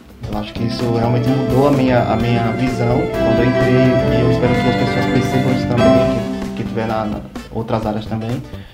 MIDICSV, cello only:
0, 0, Header, 1, 2, 480
1, 0, Start_track
1, 0, Key_signature, 0, "major"
1, 0, Tempo, 431034
1, 630, Time_signature, 3, 2, 24, 8
1, 4949, Tempo, 446429
1, 8935, End_track
2, 0, Start_track
2, 0, Title_t, "Cello"
2, 0, Program_c, 0, 42
2, 612, Note_on_c, 0, 60, 57
2, 1068, Note_off_c, 0, 60, 0
2, 1086, Note_on_c, 0, 62, 55
2, 1573, Note_off_c, 0, 62, 0
2, 1583, Note_on_c, 0, 60, 71
2, 2051, Note_on_c, 0, 55, 64
2, 2068, Note_off_c, 0, 60, 0
2, 3259, Note_off_c, 0, 55, 0
2, 3492, Note_on_c, 0, 64, 103
2, 3955, Note_on_c, 0, 67, 95
2, 3971, Note_off_c, 0, 64, 0
2, 4199, Note_on_c, 0, 64, 91
2, 4216, Note_off_c, 0, 67, 0
2, 4454, Note_on_c, 0, 62, 105
2, 4471, Note_off_c, 0, 64, 0
2, 4690, Note_off_c, 0, 62, 0
2, 4697, Note_on_c, 0, 60, 78
2, 4915, Note_off_c, 0, 60, 0
2, 4921, Note_on_c, 0, 59, 100
2, 5165, Note_off_c, 0, 59, 0
2, 5170, Note_on_c, 0, 62, 83
2, 5393, Note_off_c, 0, 62, 0
2, 5399, Note_on_c, 0, 62, 101
2, 5635, Note_on_c, 0, 59, 84
2, 5651, Note_off_c, 0, 62, 0
2, 5877, Note_on_c, 0, 62, 85
2, 5893, Note_off_c, 0, 59, 0
2, 6359, Note_off_c, 0, 62, 0
2, 6366, Note_on_c, 0, 60, 97
2, 6646, Note_off_c, 0, 60, 0
2, 8935, End_track
0, 0, End_of_file